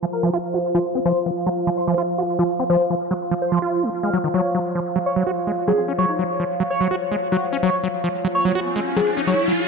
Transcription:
0.00 9.67 F3 medium
0.00 0.05 F3 medium
0.00 4.34 F4 medium
0.00 9.67 F4 medium
0.00 4.34 C5 medium
0.00 4.34 F5 medium
0.13 0.30 A#4 loud
0.23 0.30 F3 loud
0.33 0.38 F4 loud
0.54 0.59 F#4 medium
0.74 0.79 F3 loud
0.74 0.87 F4 medium
0.95 1.00 C4 medium
1.05 1.12 F3 loud
1.05 1.18 C5 loud
1.26 1.31 F3 medium
1.46 1.49 F#3 loud
1.67 1.70 F3 loud
1.77 1.94 C5 loud
1.87 1.95 F3 loud
1.98 2.03 F4 loud
2.18 2.23 F#4 medium
2.39 2.44 F3 loud
2.39 2.51 F4 medium
2.59 2.64 C4 medium
2.70 2.77 F3 loud
2.70 2.82 C5 loud
2.90 2.95 F3 medium
3.11 3.14 F#3 loud
3.31 3.34 F3 loud
3.42 3.58 C5 loud
3.52 3.59 F3 loud
3.62 3.84 F4 loud
3.83 3.90 G#3 loud
4.03 4.10 G#3 medium
4.03 4.16 F5 medium
4.13 4.18 F#3 loud
4.24 4.29 D#3 medium
4.34 4.41 F#3 loud
4.34 4.47 C#5 loud
4.55 4.59 F#3 medium
4.72 4.80 F3 medium
4.72 9.67 C#5 medium
4.96 4.99 F#3 loud
5.06 5.23 C#5 loud
5.16 5.23 F#3 loud
5.27 5.31 F#4 loud
5.47 5.52 G#3 medium
5.68 5.72 F#3 loud
5.68 5.74 C4 medium
5.68 5.80 G#4 medium
5.78 5.84 C4 medium
5.88 5.93 C#4 medium
5.98 6.06 F#3 loud
5.98 6.11 C#5 loud
6.09 6.50 D#4 medium
6.19 6.24 F#3 medium
6.40 6.44 F3 medium
6.60 6.63 F#3 loud
6.70 6.87 C#5 medium
6.81 6.88 F#3 loud
6.91 6.96 F#4 loud
7.11 7.16 G#3 medium
7.32 7.37 F#3 loud
7.32 7.45 F#4 medium
7.53 7.57 C#4 medium
7.63 7.70 F#3 loud
7.63 7.75 C#5 loud
7.63 riser medium
7.83 7.88 F#3 medium
8.01 8.09 F3 medium
8.01 9.67 G#5 medium
8.25 8.27 F#3 medium
8.35 8.51 C#5 loud
8.45 8.52 F#3 loud
8.55 8.60 F#4 loud
8.76 8.81 G#3 medium
8.96 9.01 F#3 loud
8.96 9.03 C4 medium
8.96 9.09 G#4 medium
9.07 9.13 C4 medium
9.17 9.22 C#4 medium
9.27 9.34 F#3 loud
9.27 9.40 C#5 loud
9.48 9.53 F#3 medium

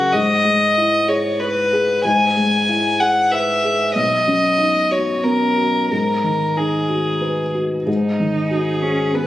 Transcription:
0.00 0.16 F#2 soft
0.00 0.16 C#3 soft
0.00 0.15 F#4 medium
0.00 0.15 F#4 soft
0.00 0.16 G#4 soft
0.00 0.15 A#4 soft
0.13 2.01 G#2 medium
0.13 1.10 D#5 medium
0.45 0.95 G#3 soft
0.77 1.28 E4 soft
1.08 1.59 G#4 soft
1.08 1.41 C#5 medium
1.40 2.04 B4 medium
1.40 1.92 B4 medium
1.73 2.24 G#4 soft
2.05 3.91 G#2 medium
2.05 3.01 G#5 medium
2.37 2.87 G#3 soft
2.69 3.19 E4 soft
3.00 3.50 G#4 soft
3.00 3.33 F#5 medium
3.31 3.82 B4 soft
3.31 3.94 E5 medium
3.64 3.95 G#4 soft
3.95 5.86 B1 medium
3.95 4.93 D#5 medium
4.27 4.79 F#2 soft
4.58 5.11 D#4 soft
4.91 5.44 F#4 soft
4.91 5.26 C#5 medium
5.24 5.77 B3 soft
5.24 5.90 A#4 medium
5.57 5.90 F#4 soft
5.90 7.83 G#2 soft
5.90 6.59 A#4 soft
6.24 6.76 D#3 soft
6.57 7.09 D#4 soft
6.57 7.55 G#4 soft
6.89 7.41 F#4 soft
7.21 7.74 B4 soft
7.55 7.87 F#4 soft
7.86 9.26 G#2 soft
7.86 8.84 D#4 medium
8.20 8.70 D#3 soft
8.51 9.02 F#4 soft
8.51 9.17 G#4 soft
8.82 9.16 C#4 medium
8.82 9.26 G#4 soft
9.14 9.26 B3 medium
9.14 9.26 B4 soft

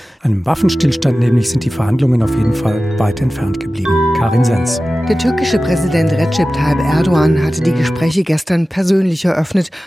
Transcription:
0.56 0.98 E2 medium
0.56 0.77 E4 medium
0.79 1.00 B4 medium
1.03 1.45 B2 medium
1.03 1.24 G4 soft
1.26 1.68 G4 medium
1.50 1.71 E2 medium
1.73 2.15 E4 soft
2.20 2.62 C#2 medium
2.20 2.42 E4 medium
2.45 2.66 B4 medium
2.68 3.09 G#2 medium
2.68 2.89 G#4 medium
2.91 3.33 G#4 medium
3.15 3.36 C#2 medium
3.38 3.80 E4 soft
3.85 4.27 E2 medium
3.85 4.27 G4 medium
3.85 4.23 B5 medium
3.85 3.90 C#6 medium
4.21 4.36 G5 medium
4.32 4.74 B2 medium
4.32 4.54 B4 medium
4.32 4.70 F#5 medium
4.57 4.98 B3 medium
4.68 4.83 D5 medium
4.80 5.42 E2 medium
4.80 5.04 E5 medium
5.04 5.24 B3 medium
5.04 5.28 F#5 medium
5.27 5.48 F#4 medium
5.27 5.52 G5 medium
5.50 5.91 C#2 medium
5.50 5.92 G#4 medium
5.50 5.86 E5 medium
5.87 6.00 F#5 medium
5.97 6.38 G#2 medium
5.97 6.19 B4 medium
5.97 6.36 E5 medium
6.21 6.63 B3 medium
6.34 6.46 G#5 medium
6.44 7.06 C#2 medium
6.44 6.97 B5 medium
6.68 6.89 B3 medium
6.91 7.12 F#4 medium
7.14 7.56 E2 medium
7.14 7.57 G4 medium
7.61 8.03 B2 medium
7.61 7.82 B4 medium
7.85 8.11 B3 medium

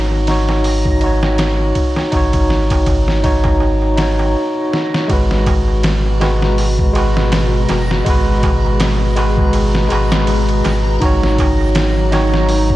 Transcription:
0.00 1.73 G#1 loud
0.00 0.23 D#4 medium
0.00 0.24 F#4 medium
0.00 0.26 C#5 loud
0.00 4.35 A#5 medium
0.12 darbuka tek soft
0.27 0.98 D#4 medium
0.27 0.99 F#4 medium
0.27 1.00 C#5 loud
0.27 snare soft
0.27 ride medium
0.49 snare soft
0.49 darbuka tek medium
0.64 open hi-hat medium
0.64 darbuka tek medium
0.85 kick medium
0.85 darbuka tek soft
1.01 2.09 D#4 medium
1.01 2.10 F#4 medium
1.01 ride medium
1.06 2.11 C#5 medium
1.23 snare medium
1.23 darbuka tek medium
1.38 snare loud
1.38 ride medium
1.38 darbuka tek medium
1.59 darbuka tek soft
1.75 kick medium
1.75 ride medium
1.96 snare soft
1.96 darbuka tek medium
2.12 4.35 G#1 loud
2.12 3.20 D#4 medium
2.12 3.21 F#4 medium
2.12 kick medium
2.12 ride medium
2.12 darbuka tek medium
2.17 3.22 C#5 loud
2.33 kick medium
2.33 ride medium
2.33 darbuka tek soft
2.50 snare soft
2.70 kick medium
2.70 ride medium
2.70 darbuka tek medium
2.86 kick medium
2.86 ride medium
2.86 darbuka tek medium
3.08 snare soft
3.08 darbuka tek soft
3.24 3.94 D#4 medium
3.24 3.95 F#4 medium
3.24 3.95 C#5 loud
3.24 kick medium
3.24 ride medium
3.44 kick medium
3.44 darbuka tek medium
3.60 darbuka tek medium
3.82 darbuka tek soft
3.97 4.35 D#4 medium
3.97 4.36 F#4 medium
3.97 snare loud
3.97 ride medium
4.02 4.37 C#5 medium
4.19 darbuka tek medium
4.73 snare medium
4.94 snare medium
5.08 7.66 G#1 loud
5.08 10.98 B2 medium
5.08 6.16 G#3 medium
5.08 10.98 G#3 medium
5.08 8.03 F#4 medium
5.08 6.17 F#4 medium
5.08 12.75 A#5 medium
5.08 kick loud
5.08 ride medium
5.08 darbuka tek soft
5.13 6.18 B4 loud
5.31 snare soft
5.31 darbuka tek soft
5.46 kick medium
5.46 ride medium
5.46 darbuka tek medium
5.68 darbuka tek soft
5.83 snare loud
5.83 ride medium
5.83 darbuka tek soft
6.06 darbuka tek soft
6.20 6.91 G#3 medium
6.20 6.91 F#4 medium
6.20 6.92 B4 medium
6.20 snare soft
6.20 ride medium
6.20 darbuka tek medium
6.42 snare soft
6.42 darbuka tek soft
6.58 open hi-hat medium
6.58 darbuka tek medium
6.79 kick loud
6.79 darbuka tek soft
6.93 8.01 G#3 medium
6.93 8.02 F#4 medium
6.93 ride medium
6.93 darbuka tek medium
6.98 8.04 B4 medium
7.16 snare medium
7.16 darbuka tek soft
7.32 snare loud
7.32 ride medium
7.32 darbuka tek medium
7.53 darbuka tek soft
7.69 8.02 F#1 medium
7.69 snare soft
7.69 ride medium
7.69 darbuka tek medium
7.90 snare medium
7.90 darbuka tek soft
8.04 9.88 G#1 loud
8.04 9.12 G#3 medium
8.04 9.14 F#4 medium
8.04 10.99 G#4 loud
8.04 kick loud
8.04 ride medium
8.04 darbuka tek medium
8.10 9.15 B4 loud
8.28 darbuka tek soft
8.43 kick medium
8.43 ride medium
8.43 darbuka tek medium
8.66 darbuka tek soft
8.80 snare loud
8.80 ride medium
8.80 darbuka tek medium
9.02 darbuka tek soft
9.16 9.87 G#3 medium
9.16 9.87 F#4 medium
9.16 9.88 B4 loud
9.16 ride medium
9.16 darbuka tek loud
9.38 kick medium
9.38 darbuka tek soft
9.53 ride medium
9.53 darbuka tek medium
9.75 snare soft
9.75 darbuka tek soft
9.89 10.62 G#1 loud
9.89 10.97 G#3 medium
9.89 10.98 F#4 medium
9.89 ride medium
9.89 darbuka tek loud
9.94 11.00 B4 loud
10.12 snare loud
10.12 darbuka tek soft
10.27 ride medium
10.27 darbuka tek soft
10.49 ride soft
10.49 darbuka tek soft
10.65 10.98 G#1 loud
10.65 snare soft
10.65 ride medium
10.65 darbuka tek medium
10.86 darbuka tek soft
11.00 12.75 G#1 loud
11.00 12.75 C#3 medium
11.00 12.75 F#3 medium
11.00 12.08 D#4 medium
11.00 12.75 D#4 medium
11.00 12.09 F#4 medium
11.00 kick loud
11.00 ride medium
11.00 darbuka tek medium
11.05 12.11 C#5 loud
11.23 snare soft
11.23 darbuka tek soft
11.38 kick loud
11.38 ride medium
11.38 darbuka tek loud
11.61 darbuka tek soft
11.75 snare loud
11.75 ride medium
11.75 darbuka tek medium
11.98 darbuka tek soft
12.12 12.75 D#4 medium
12.12 12.75 F#4 medium
12.12 12.75 C#5 loud
12.12 snare soft
12.12 ride medium
12.12 darbuka tek loud
12.33 snare soft
12.33 darbuka tek soft
12.49 open hi-hat medium
12.49 darbuka tek medium
12.70 kick loud
12.70 darbuka tek soft

